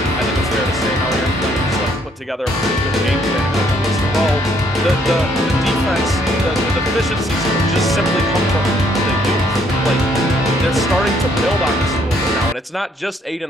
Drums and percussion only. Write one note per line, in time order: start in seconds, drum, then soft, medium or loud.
0.06 kick loud
0.06 open hi-hat medium
0.22 snare loud
0.35 kick loud
0.35 open hi-hat medium
0.51 snare loud
0.66 kick loud
0.66 open hi-hat medium
0.82 snare loud
0.96 kick loud
0.96 open hi-hat soft
1.12 snare loud
1.26 kick loud
1.26 open hi-hat medium
1.42 snare loud
1.56 kick loud
1.56 open hi-hat medium
1.72 snare loud
1.86 kick medium
1.86 crash medium
2.47 kick loud
2.47 crash loud
2.63 snare loud
2.77 kick loud
2.77 ride medium
2.94 snare loud
3.08 kick loud
3.08 ride medium
3.23 snare loud
3.38 kick loud
3.38 ride medium
3.54 snare loud
3.69 kick loud
3.69 ride medium
3.84 snare loud
3.99 kick loud
3.99 ride medium
4.15 snare loud
4.28 kick loud
4.28 ride medium
4.45 snare loud
4.59 kick loud
4.59 ride medium
4.75 snare loud
4.89 kick loud
4.89 ride medium
5.06 snare loud
5.19 kick loud
5.19 ride medium
5.36 snare loud
5.50 kick loud
5.50 ride medium
5.66 snare loud
5.80 kick loud
5.80 ride medium
5.96 snare loud
6.10 kick loud
6.10 ride medium
6.27 snare loud
6.40 kick loud
6.40 ride medium
6.56 snare loud
6.70 kick loud
6.70 ride medium
6.86 snare loud
7.00 kick loud
7.00 ride medium
7.16 snare medium
7.29 kick loud
7.29 crash loud
7.45 snare loud
7.60 kick loud
7.60 ride medium
7.76 snare loud
7.89 kick loud
7.89 ride medium
8.06 snare loud
8.20 kick loud
8.20 ride medium
8.35 snare loud
8.49 kick loud
8.49 ride medium
8.65 snare loud
8.80 kick loud
8.80 ride medium
8.95 snare loud
9.09 kick loud
9.09 ride medium
9.25 snare loud
9.39 kick loud
9.39 ride medium
9.55 snare loud
9.70 kick loud
9.70 ride medium
9.86 snare loud
9.99 kick loud
9.99 ride medium
10.15 snare loud
10.30 kick loud
10.30 ride medium
10.46 snare loud
10.60 kick loud
10.60 ride medium
10.76 snare loud
10.90 kick loud
10.90 ride medium
11.07 snare loud
11.21 kick loud
11.21 ride medium
11.37 snare loud
11.51 kick loud
11.51 ride medium
11.67 snare loud
11.81 kick loud
11.81 snare medium
11.96 floor tom medium
12.11 kick loud
12.11 crash loud
12.27 snare loud
12.41 kick loud
12.41 open hi-hat medium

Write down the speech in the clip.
I think it's fair to say now Aaron Glenn has like put together a pretty good game plan a couple weeks in a row. The the the defense, the the deficiencies just simply come from the youth. Like they're starting to build on this a little bit now, and it's not just Aidan